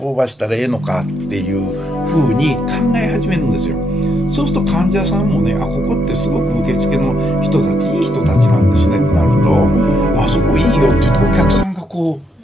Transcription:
0, 0, Header, 1, 5, 480
1, 0, Start_track
1, 0, Tempo, 508475
1, 90, Time_signature, 4, 2, 24, 8
1, 10989, End_track
2, 0, Start_track
2, 0, Title_t, "Synth texture"
2, 0, Program_c, 0, 99
2, 88, Note_on_c, 0, 73, 74
2, 10989, Note_off_c, 0, 73, 0
2, 10989, End_track
3, 0, Start_track
3, 0, Title_t, "Analog synth pad"
3, 0, Program_c, 1, 89
3, 92, Note_on_c, 1, 50, 78
3, 304, Note_on_c, 1, 59, 68
3, 386, Note_on_c, 1, 64, 67
3, 462, Note_on_c, 1, 55, 82
3, 833, Note_on_c, 1, 71, 80
3, 8547, Note_on_c, 1, 61, 70
3, 8692, Note_off_c, 1, 59, 0
3, 10989, Note_off_c, 1, 50, 0
3, 10989, Note_off_c, 1, 55, 0
3, 10989, Note_off_c, 1, 61, 0
3, 10989, Note_off_c, 1, 64, 0
3, 10989, Note_off_c, 1, 71, 0
3, 10989, End_track
4, 0, Start_track
4, 0, Title_t, "Synth arpeggio sound"
4, 0, Program_c, 2, 84
4, 7769, Note_on_c, 2, 40, 91
4, 7828, Note_off_c, 2, 40, 0
4, 7889, Note_on_c, 2, 47, 90
4, 7977, Note_off_c, 2, 47, 0
4, 8009, Note_on_c, 2, 47, 70
4, 8098, Note_off_c, 2, 47, 0
4, 8130, Note_on_c, 2, 43, 72
4, 8165, Note_off_c, 2, 43, 0
4, 8248, Note_on_c, 2, 40, 92
4, 8307, Note_off_c, 2, 40, 0
4, 8369, Note_on_c, 2, 59, 89
4, 8457, Note_off_c, 2, 59, 0
4, 8490, Note_on_c, 2, 50, 91
4, 8549, Note_off_c, 2, 50, 0
4, 8609, Note_on_c, 2, 40, 94
4, 8668, Note_off_c, 2, 40, 0
4, 8730, Note_on_c, 2, 47, 90
4, 8818, Note_off_c, 2, 47, 0
4, 8850, Note_on_c, 2, 47, 71
4, 8938, Note_off_c, 2, 47, 0
4, 8971, Note_on_c, 2, 43, 69
4, 9005, Note_off_c, 2, 43, 0
4, 9089, Note_on_c, 2, 40, 94
4, 9148, Note_off_c, 2, 40, 0
4, 9208, Note_on_c, 2, 59, 96
4, 9297, Note_off_c, 2, 59, 0
4, 9329, Note_on_c, 2, 50, 86
4, 9388, Note_off_c, 2, 50, 0
4, 9449, Note_on_c, 2, 40, 91
4, 9508, Note_off_c, 2, 40, 0
4, 9571, Note_on_c, 2, 47, 96
4, 9658, Note_off_c, 2, 47, 0
4, 9691, Note_on_c, 2, 47, 78
4, 9779, Note_off_c, 2, 47, 0
4, 9810, Note_on_c, 2, 43, 68
4, 9845, Note_off_c, 2, 43, 0
4, 9930, Note_on_c, 2, 40, 96
4, 9989, Note_off_c, 2, 40, 0
4, 10050, Note_on_c, 2, 59, 93
4, 10138, Note_off_c, 2, 59, 0
4, 10169, Note_on_c, 2, 50, 94
4, 10228, Note_off_c, 2, 50, 0
4, 10290, Note_on_c, 2, 40, 94
4, 10348, Note_off_c, 2, 40, 0
4, 10409, Note_on_c, 2, 47, 92
4, 10497, Note_off_c, 2, 47, 0
4, 10531, Note_on_c, 2, 47, 70
4, 10618, Note_off_c, 2, 47, 0
4, 10650, Note_on_c, 2, 43, 77
4, 10685, Note_off_c, 2, 43, 0
4, 10770, Note_on_c, 2, 40, 96
4, 10828, Note_off_c, 2, 40, 0
4, 10890, Note_on_c, 2, 59, 93
4, 10978, Note_off_c, 2, 59, 0
4, 10989, End_track
5, 0, Start_track
5, 0, Title_t, "Analog synth bass"
5, 0, Program_c, 3, 38
5, 89, Note_on_c, 3, 28, 76
5, 7745, Note_off_c, 3, 28, 0
5, 7771, Note_on_c, 3, 28, 77
5, 10989, Note_off_c, 3, 28, 0
5, 10989, End_track
0, 0, End_of_file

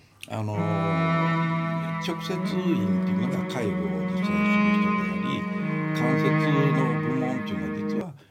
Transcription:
0, 0, Header, 1, 3, 480
1, 0, Start_track
1, 0, Tempo, 500000
1, 7692, End_track
2, 0, Start_track
2, 0, Title_t, "Analog synth pad"
2, 0, Program_c, 0, 89
2, 536, Note_on_c, 0, 56, 69
2, 1700, Note_on_c, 0, 63, 73
2, 1827, Note_on_c, 0, 70, 68
2, 2408, Note_on_c, 0, 82, 79
2, 7692, Note_off_c, 0, 56, 0
2, 7692, Note_off_c, 0, 63, 0
2, 7692, Note_off_c, 0, 70, 0
2, 7692, Note_off_c, 0, 82, 0
2, 7692, End_track
3, 0, Start_track
3, 0, Title_t, "Cello"
3, 0, Program_c, 1, 42
3, 518, Note_on_c, 1, 52, 102
3, 1846, Note_off_c, 1, 52, 0
3, 2264, Note_on_c, 1, 54, 68
3, 2341, Note_on_c, 1, 56, 57
3, 2355, Note_off_c, 1, 54, 0
3, 2399, Note_on_c, 1, 54, 75
3, 2414, Note_off_c, 1, 56, 0
3, 4051, Note_on_c, 1, 56, 100
3, 4065, Note_off_c, 1, 54, 0
3, 4942, Note_off_c, 1, 56, 0
3, 5369, Note_on_c, 1, 51, 94
3, 7113, Note_off_c, 1, 51, 0
3, 7692, End_track
0, 0, End_of_file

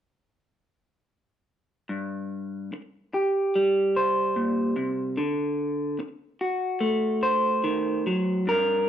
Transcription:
0, 0, Header, 1, 3, 480
1, 0, Start_track
1, 0, Key_signature, -2, "minor"
1, 0, Tempo, 841515
1, 1078, Time_signature, 4, 2, 24, 8
1, 1555, Tempo, 817439
1, 3955, Tempo, 834492
1, 5144, End_track
2, 0, Start_track
2, 0, Title_t, "Clean electric guitar"
2, 0, Program_c, 0, 27
2, 1079, Note_on_c, 0, 43, 55
2, 1550, Note_off_c, 0, 43, 0
2, 1799, Note_on_c, 0, 67, 43
2, 2042, Note_on_c, 0, 55, 52
2, 2282, Note_on_c, 0, 72, 49
2, 2515, Note_on_c, 0, 46, 56
2, 2749, Note_off_c, 0, 46, 0
2, 2752, Note_on_c, 0, 48, 57
2, 2965, Note_off_c, 0, 67, 0
2, 2968, Note_off_c, 0, 72, 0
2, 2992, Note_off_c, 0, 48, 0
2, 2992, Note_on_c, 0, 50, 59
2, 2996, Note_off_c, 0, 55, 0
2, 3468, Note_off_c, 0, 50, 0
2, 3719, Note_on_c, 0, 66, 47
2, 3950, Note_on_c, 0, 57, 54
2, 4193, Note_on_c, 0, 72, 55
2, 4429, Note_on_c, 0, 51, 57
2, 4673, Note_off_c, 0, 51, 0
2, 4676, Note_on_c, 0, 54, 58
2, 4885, Note_off_c, 0, 57, 0
2, 4887, Note_off_c, 0, 72, 0
2, 4890, Note_off_c, 0, 66, 0
2, 4909, Note_on_c, 0, 43, 64
2, 4916, Note_off_c, 0, 54, 0
2, 4918, Note_on_c, 0, 70, 76
2, 5144, Note_off_c, 0, 43, 0
2, 5144, Note_off_c, 0, 70, 0
2, 5144, End_track
3, 0, Start_track
3, 0, Title_t, "Muted clean electric guitar strokes"
3, 1556, Note_on_c, 9, 29, 50
3, 1615, Note_off_c, 9, 29, 0
3, 3471, Note_on_c, 9, 29, 53
3, 3530, Note_off_c, 9, 29, 0
3, 5144, End_track
0, 0, End_of_file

